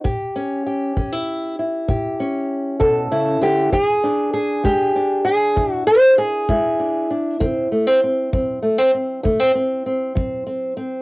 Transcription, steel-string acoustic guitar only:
0.04 0.60 A2 medium
0.04 0.65 G4 medium
0.36 0.96 C#4 soft
0.66 1.88 G4 soft
0.97 1.52 E3 medium
0.97 1.12 C#4 soft
1.12 1.58 E4 soft
1.59 3.10 E4 soft
1.88 2.44 A2 medium
1.88 2.79 G4 soft
2.20 3.69 C#4 medium
2.80 3.11 B2 medium
2.80 3.42 A4 medium
3.11 3.41 C#3 medium
3.11 3.73 E4 medium
3.41 3.72 D3 medium
3.41 3.73 G4 medium
3.72 4.28 E3 medium
3.72 4.32 G#4 loud
4.04 4.95 D4 soft
4.34 5.23 G#4 medium
4.63 5.19 G#3 medium
4.63 5.26 G4 loud
4.96 6.78 D4 soft
5.25 5.73 G#4 loud
5.56 6.12 E3 medium
5.56 6.49 E4 soft
5.73 5.86 F#4 loud
5.87 6.18 C5 loud
6.18 7.10 G#4 loud
6.49 7.04 G#3 medium
6.49 11.02 E4 medium
6.80 7.09 D4 soft
7.10 7.37 D4 soft
7.40 7.96 D3 medium
7.40 7.71 C4 medium
7.72 7.87 A3 medium
7.87 8.02 C4 soft
8.04 8.32 C4 soft
8.33 8.88 F#3 medium
8.33 8.62 C4 soft
8.62 8.78 A3 soft
8.78 8.93 C4 soft
8.94 9.23 C4 soft
9.23 9.79 D3 medium
9.23 9.40 A3 soft
9.40 9.54 C4 soft
9.55 9.85 C4 medium
9.86 10.15 C4 soft
10.15 10.71 F#3 medium
10.15 10.45 C4 soft
10.47 10.76 C4 soft
10.77 11.02 C4 medium

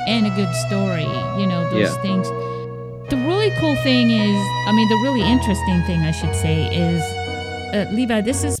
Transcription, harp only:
0.00 1.08 F#3 soft
0.00 0.14 B3 soft
0.00 0.14 D#4 soft
0.10 3.07 B1 soft
1.10 5.00 F#3 soft
2.08 3.12 A#3 soft
2.08 3.13 E4 soft
3.08 5.24 B1 soft
4.18 5.18 B3 soft
4.18 5.24 D#4 soft
5.18 6.26 E2 soft
5.18 6.26 G#3 soft
5.18 5.23 B3 soft
5.18 6.26 E4 soft
6.21 8.28 F#2 soft
7.26 8.36 B3 soft
7.26 8.36 D#4 soft
8.28 8.55 F#2 soft
8.28 8.55 A#3 soft
8.32 8.36 C#4 soft
8.32 8.35 F#4 soft
8.32 8.39 F#4 soft

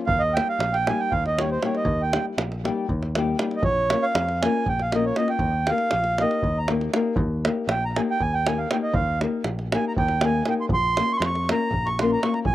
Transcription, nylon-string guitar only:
0.36 0.56 G3 soft
0.36 0.56 A#3 medium
0.36 0.57 D#4 soft
0.36 0.57 G4 medium
0.89 1.08 G3 medium
0.89 1.09 A#3 medium
0.89 1.09 D#4 medium
0.89 1.09 G4 medium
1.38 1.58 G3 medium
1.38 1.58 A#3 medium
1.38 1.58 D#4 medium
1.38 1.59 G4 medium
1.63 1.82 G3 medium
1.63 1.82 A#3 medium
1.63 1.83 D#4 medium
1.63 1.83 G4 medium
2.13 2.33 G3 soft
2.13 2.34 A#3 soft
2.13 2.34 D#4 soft
2.13 2.34 G4 medium
2.64 2.85 G3 medium
2.64 2.85 A#3 medium
2.64 2.85 D#4 medium
2.64 2.85 G4 medium
3.16 3.36 G3 medium
3.16 3.36 A#3 medium
3.16 3.36 D#4 medium
3.16 3.36 G4 loud
3.40 3.60 G3 medium
3.40 3.60 A#3 medium
3.40 3.60 D#4 medium
3.40 3.61 G4 medium
3.92 4.12 A#3 medium
3.92 4.12 C#4 soft
3.92 4.12 F4 medium
3.92 4.12 A#4 medium
4.43 4.63 A#3 medium
4.43 4.63 C#4 medium
4.43 4.64 F4 medium
4.43 4.64 A#4 medium
4.94 5.13 A#3 medium
4.94 5.14 C#4 medium
4.94 5.14 F4 medium
4.94 5.14 A#4 medium
5.17 5.37 A#3 medium
5.17 5.38 C#4 medium
5.17 5.38 F4 medium
5.17 5.38 A#4 medium
5.69 5.88 A#3 medium
5.69 5.89 D#4 soft
5.69 5.89 G4 soft
5.69 5.90 A#4 medium
6.20 6.40 A#3 medium
6.20 6.41 D#4 medium
6.20 6.40 G4 medium
6.20 6.41 A#4 medium
6.69 6.89 A#3 medium
6.69 6.90 D#4 medium
6.69 6.90 G4 medium
6.69 6.90 A#4 medium
6.94 7.13 A#3 medium
6.94 7.13 D#4 medium
6.94 7.13 G4 medium
6.94 7.14 A#4 medium
7.45 7.65 A#3 medium
7.45 7.65 D#4 medium
7.45 7.65 G4 medium
7.45 7.66 A#4 medium
7.97 8.16 A#3 medium
7.97 8.17 D#4 medium
7.97 8.17 G4 medium
7.97 8.17 A#4 medium
8.47 8.66 A#3 medium
8.47 8.66 D#4 medium
8.47 8.66 G4 medium
8.47 8.67 A#4 medium
8.71 8.90 A#3 medium
8.71 8.91 D#4 medium
8.71 8.91 G4 medium
8.71 8.91 A#4 medium
9.21 9.41 A#3 medium
9.21 9.42 D#4 medium
9.21 9.42 G4 soft
9.21 9.42 A#4 medium
9.73 9.93 A#3 medium
9.73 9.93 D#4 medium
9.73 9.93 G4 medium
9.73 9.94 A#4 medium
10.23 10.42 A#3 medium
10.23 10.42 D#4 medium
10.23 10.42 G4 medium
10.23 10.43 A#4 medium
10.47 10.66 A#3 medium
10.47 10.66 D#4 medium
10.47 10.66 G4 medium
10.47 10.66 A#4 medium
10.98 11.17 A#3 soft
10.98 11.17 C#4 soft
10.98 11.18 F4 medium
10.98 11.18 A#4 medium
11.49 11.68 A#3 medium
11.49 11.69 C#4 medium
11.49 11.69 F4 medium
11.49 11.70 A#4 medium
12.01 12.19 A#3 medium
12.01 12.19 C#4 medium
12.01 12.20 F4 medium
12.01 12.20 A#4 medium
12.24 12.42 A#3 medium
12.24 12.42 C#4 soft
12.24 12.42 F4 medium
12.24 12.43 A#4 medium

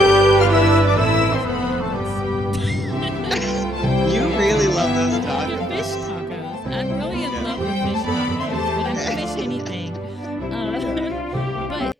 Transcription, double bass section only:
0.04 0.95 G1 medium
0.96 1.44 A1 medium
1.44 1.92 F1 medium
1.92 2.69 G1 medium
2.89 4.71 C2 medium
4.75 5.19 G1 medium
5.22 5.69 F1 medium
5.70 6.45 G1 medium
6.64 6.72 C2 medium
6.88 6.96 C2 medium
7.11 7.19 D2 medium
7.35 7.43 D2 medium
7.58 7.66 E2 medium
7.82 7.90 E2 medium
8.04 8.12 F2 medium
8.27 8.35 F2 medium
8.50 8.94 E2 medium
8.97 9.44 D2 medium
9.44 10.20 G2 soft
10.39 10.47 C2 soft
10.64 10.72 C2 soft
10.86 10.94 C2 soft
11.11 11.19 C2 soft
11.33 11.41 C2 medium
11.56 11.64 C2 medium
11.80 11.88 C2 medium

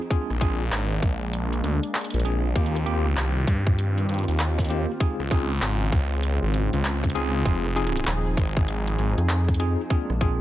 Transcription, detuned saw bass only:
0.30 0.70 A#1 medium
0.72 1.01 G#1 loud
1.02 1.62 A#1 loud
1.64 1.80 D2 medium
2.14 2.54 A#1 medium
2.56 2.98 D#2 loud
2.98 3.15 D2 loud
3.17 3.46 C2 loud
3.47 4.07 G2 loud
4.09 4.25 G2 medium
4.28 4.86 D#2 medium
5.20 5.60 C#2 loud
5.62 5.91 G#1 medium
5.92 6.39 C#2 loud
6.42 6.70 G#1 medium
6.73 7.13 C#2 loud
7.15 7.44 C#2 loud
7.45 8.05 F1 loud
8.37 8.97 G#1 loud
8.98 9.15 G#1 loud

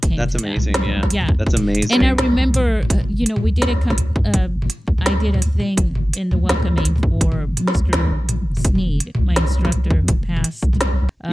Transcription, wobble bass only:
0.03 0.38 F1 medium
0.56 1.30 C2 loud
1.29 1.45 F2 medium
1.47 1.81 F1 medium
2.00 2.35 C2 loud
2.36 2.74 C2 medium
2.72 2.89 A1 medium
2.90 3.25 G1 loud
3.44 4.17 D2 loud
4.16 4.33 G2 loud
4.34 4.69 G1 medium
4.88 5.59 D2 loud
5.77 6.12 G1 loud
6.31 7.04 D2 loud
7.03 7.20 G2 loud
7.21 7.56 G1 loud
7.75 8.10 D2 loud
8.11 8.48 A#1 loud
8.47 8.64 F1 medium
8.65 9.00 F1 loud
9.19 9.92 C2 loud
9.90 10.07 F2 loud
10.08 10.44 F1 medium
10.63 11.09 C2 loud

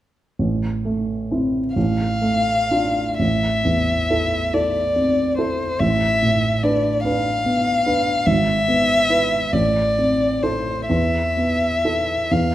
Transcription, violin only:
1.76 3.15 F5 medium
3.20 4.55 E5 medium
4.54 5.37 D5 soft
5.38 5.81 C5 soft
5.80 6.65 E5 medium
6.63 7.04 D5 soft
7.04 8.28 F5 medium
8.27 9.54 E5 medium
9.53 10.44 D5 medium
10.43 10.88 C5 soft
10.89 12.33 E5 medium
12.32 12.55 F5 medium

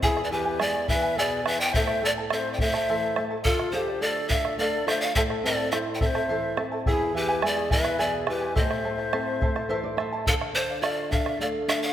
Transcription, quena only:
0.03 0.23 E4 medium
0.25 0.32 B4 soft
0.31 0.61 G4 medium
0.59 0.88 G#4 medium
0.89 1.18 B4 medium
1.16 1.21 A4 medium
1.20 1.44 G#4 medium
1.45 1.61 B4 medium
1.59 1.74 D5 medium
1.73 2.02 C5 medium
2.02 2.09 A4 medium
2.31 2.51 C5 medium
2.31 2.36 D5 medium
2.52 2.60 D5 medium
2.60 3.24 C5 medium
2.60 2.64 D5 medium
3.45 3.75 F4 medium
3.74 3.79 G#4 medium
3.78 4.04 G4 medium
4.02 4.31 A4 medium
4.31 4.59 A4 medium
4.60 4.86 A4 medium
4.60 4.64 B4 medium
4.88 5.02 C5 medium
5.01 5.15 D5 medium
5.16 5.22 C5 medium
5.45 5.71 A4 medium
5.74 5.80 C5 medium
5.94 6.02 D5 medium
6.02 6.07 D5 medium
6.06 6.65 C5 medium
6.87 7.13 E4 medium
7.15 7.45 G4 medium
7.43 7.49 A4 medium
7.48 7.74 G#4 medium
7.72 8.02 B4 medium
8.00 8.05 A4 medium
8.04 8.27 G#4 medium
8.28 8.54 G4 medium
8.56 9.94 C5 medium

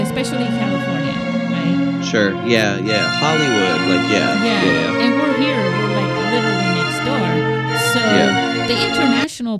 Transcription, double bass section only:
0.10 2.62 F1 soft
2.87 3.59 A#1 medium
3.68 4.38 A#1 medium
4.48 5.19 A#1 medium
5.29 6.06 F1 medium
6.17 6.86 F1 medium
6.95 7.61 F1 medium
7.70 8.34 A#1 medium
8.42 9.07 A#1 medium
9.17 9.24 A#1 medium

